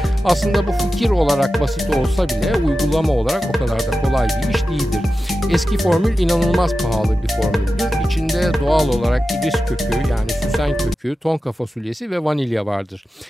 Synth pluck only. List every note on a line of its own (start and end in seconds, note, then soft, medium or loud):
0.04 0.11 G4 medium
0.29 0.41 D5 medium
0.42 0.54 D5 medium
0.67 0.74 F4 medium
0.79 0.92 F4 medium
1.04 1.11 G5 medium
1.29 1.41 D5 medium
1.42 1.54 D5 medium
1.67 1.74 A#4 medium
1.79 1.91 D5 medium
1.93 1.99 G5 loud
2.04 2.11 G4 medium
2.29 2.41 D5 medium
2.42 2.54 D5 medium
2.67 2.74 F4 medium
2.79 2.92 F4 medium
3.04 3.11 G5 medium
3.29 3.41 D5 medium
3.42 3.54 D5 medium
3.67 3.74 A#4 medium
3.79 3.91 D5 medium
3.92 3.99 G5 loud
4.04 4.11 G4 medium
4.29 4.41 D5 medium
4.42 4.54 D5 medium
4.67 4.74 F4 medium
4.79 4.92 F4 medium
5.04 5.11 G5 medium
5.29 5.41 G5 medium
5.42 5.53 G4 loud
5.67 5.78 G4 loud
5.79 5.91 D5 medium
6.04 6.11 G4 medium
6.29 6.41 D5 medium
6.42 6.54 D5 medium
6.67 6.74 F4 medium
6.79 6.92 F4 medium
7.04 7.11 G5 medium
7.29 7.41 D5 medium
7.42 7.54 D5 medium
7.67 7.74 A#4 medium
7.79 7.91 D5 medium
7.92 7.99 G5 loud
8.04 8.11 G4 medium
8.29 8.41 D5 medium
8.42 8.54 D5 medium
8.67 8.74 F4 medium
8.79 8.92 F4 medium
9.05 9.11 G5 medium
9.29 9.41 D5 medium
9.43 9.54 D5 medium
9.68 9.74 A#4 medium
9.80 9.91 D5 medium
9.92 9.99 G5 loud
10.04 10.11 G4 medium
10.29 10.41 D5 medium
10.42 10.54 D5 medium
10.68 10.74 F4 medium
10.79 10.92 F4 medium